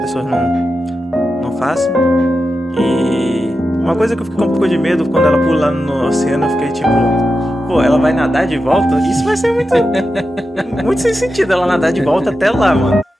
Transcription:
Already playing: F2 G#3 C4 F4 C5 G#5
0.32 F2 F5
1.13 A#3 C#4 F4 D#5
1.76 C#5
1.95 F2 C5
2.77 G3 C4 E4 A#4
3.59 F2
4.38 G3 C4 E4
5.16 F2 C5
6.02 G#3 C4 F4
6.42 G#5
6.84 A#1 A#3 C#4 F4 G5
7.74 C2 A#3 C4 E4
8.71 F2 G5
9.71 G#3 C4 F4 F5
10.72 C2
11.65 G#3 C4 F4
12.54 C2
12.74 G2
12.92 G3 D#5

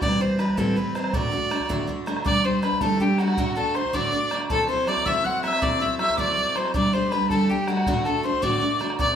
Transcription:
0.01 A2 E3 G3 C4 G4 D5, bodhran
0.20 E3 G3 C4 G4 C5
0.39 E3 G3 C4 G4 B4, bodhran
0.49 bodhran
0.57 A2 E3 G3 C4 G4 A4, bodhran
0.76 E3 G3 C4 G4 B4, bodhran
0.95 E3 G3 C4 G4 C5, bodhran
1.04 bodhran
1.13 D2 A2 D3 A3 D4 F#4 D5, bodhran
1.32 D3 A3 D4 F#4
1.50 D3 A3 D4 F#4, bodhran
1.60 bodhran
1.69 D2 A2 D3 A3 D4 F#4, bodhran
1.87 D3 A3 D4 F#4, bodhran
2.06 D3 A3 D4 F#4, bodhran
2.17 bodhran
2.25 G3 A3 D4 G4 D5 D6, bodhran
2.44 G3 A3 D4 G4 C5 C6
2.62 G3 A3 D4 G4 B4 B5, bodhran
2.72 bodhran
2.81 G3 A3 D4 G4 A4 A5, bodhran
3.00 G3 A3 D4 G4 G5, bodhran
3.18 G3 A3 D4 F#4 G4 F#5, bodhran
3.28 bodhran
3.37 D2 A2 D3 A3 D4 F#4, bodhran
3.56 D3 A3 D4 F#4 A4 A5
3.75 D3 A3 D4 F#4 C5 C6, bodhran
3.85 bodhran
3.93 D2 A2 D3 A3 D4 F#4 D5 D6, bodhran
4.12 D3 A3 D4 F#4, bodhran
4.31 D3 A3 D4 F#4, bodhran
4.41 bodhran
4.50 F#3 C4 E4 A4 A5, bodhran
4.68 F#3 C4 E4 A4 C5 C6
4.87 F#3 C4 E4 A4 D5 D6, bodhran
4.97 bodhran
5.06 F#3 C4 E4 A4 E5 E6, bodhran
5.24 F#3 C4 E4 A4 F#5 F#6, bodhran
5.43 F#3 C4 E4 A4 E5 F#6, bodhran
5.48 E6
5.53 bodhran
5.62 F#3 C4 E4 A4 D5 D6, bodhran
5.80 F#3 C4 E4 A4 E5 E6
5.99 F#3 C4 E4 A4 E5 E6, bodhran
6.09 bodhran
6.17 F#3 C4 E4 A4 D5 D6, bodhran
6.37 F#3 C4 E4 A4, bodhran
6.55 F#3 C4 E4 A4 C5 C6, bodhran
6.65 bodhran
6.74 G3 A3 D4 G4 D5 D6, bodhran
6.93 G3 A3 D4 G4 C5 C6
7.11 G3 A3 D4 G4 B4 B5, bodhran
7.22 bodhran
7.30 G3 A3 D4 G4 A4 A5, bodhran
7.49 G3 A3 D4 G4 G5, bodhran
7.68 G3 A3 D4 F#4 G4 F#5, bodhran
7.77 bodhran
7.86 D2 A2 D3 A3 D4 F#4, bodhran
8.05 D3 A3 D4 F#4 A4 A5
8.23 D3 A3 D4 F#4 C5 C6
8.33 bodhran
8.42 D2 A2 D3 A3 D4 F#4 D5 D6, bodhran
8.61 D3 A3 D4 F#4, bodhran
8.79 D3 A3 D4 F#4, bodhran
8.90 bodhran
8.99 F#3 C4 E4 A4 D5 D6, bodhran

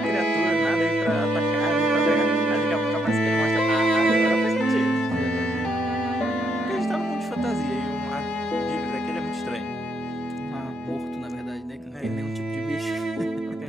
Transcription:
Already playing: A2
0.02 G#3 E4 G#4 B4
0.55 B4
1.06 A2 D4
2.05 G#3 E4 B4
3.07 A2 E4 A4
3.58 C5
4.09 A3 E4 B4 C5
4.60 C4 A4
5.11 F2 B3 A4
5.65 G4
6.20 A3 D4 F4 D5
6.77 A3 G4
7.36 E2 G#3 G#4
8.51 B3 E4 B4
9.67 B2
10.87 B3 E4 B4
12.03 A2 E4
13.16 C4 E4 A4

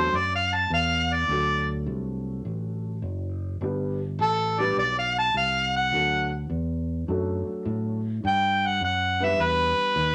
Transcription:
Already playing: E2 F#3 A3 D4 F#4 A4 C5
0.13 F#2 D5
0.35 F5
0.55 A5
0.70 E2 F5
1.13 D5
1.28 D2 F#3 A3 D4 F#4 A4
1.86 C2
2.45 A1
3.02 F#1
3.61 G1 G3 B3 D4 G4 B4
4.19 A1 A4
4.58 G3 B3 D4 G4 B4 D5
4.77 B1 D5
4.99 F5
5.19 A5
5.34 C2 F5
5.77 F#5
5.92 D2 F#3 A3 D4 F#4 A4
6.50 E2
7.08 F#2 F#3 A3 D4 F#4 A4
7.47 muted fingered electric bass stroke
7.66 A2
8.24 G2 G5
8.67 F#5
8.81 F#2 F#5
9.20 G3 B3 D4 G4 B4
9.25 E5
9.39 E2 B4
9.96 D#2

